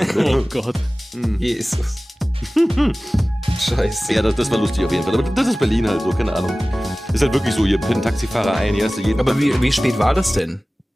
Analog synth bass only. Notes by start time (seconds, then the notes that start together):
4.16 C#2
4.41 C#3
4.65 C#2
4.90 C#3
5.14 C#2
5.38 C#3
5.63 C#2
5.87 C#3
6.12 F#1
6.36 F#2
6.60 F#1
6.85 F#2
7.09 F#1
7.33 F#2
7.58 F#1
7.82 F#2
8.07 A1
8.31 A2
8.55 A1
8.80 A2
9.04 A1
9.29 A2
9.53 A1
9.77 A2
10.02 D2
10.26 D1